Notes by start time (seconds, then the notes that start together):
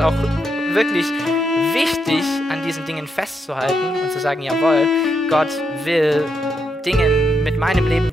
Already playing: A1 C#4
0.01 C#4
0.08 C#4
0.16 C#4
0.24 C#4
0.31 C#4
0.36 E4
0.44 D4
1.19 D4
1.24 E4
2.06 C#4
3.61 G#4
3.67 F#4
3.94 F#4
4.49 E4
5.04 D4
5.31 C#4
5.58 D4
6.12 C#4
6.19 C#4
6.27 C#4
6.35 C#4
6.43 C#4
6.50 C#4
6.57 C#4
6.93 A1 A4
7.67 G#4
7.74 A1 F#4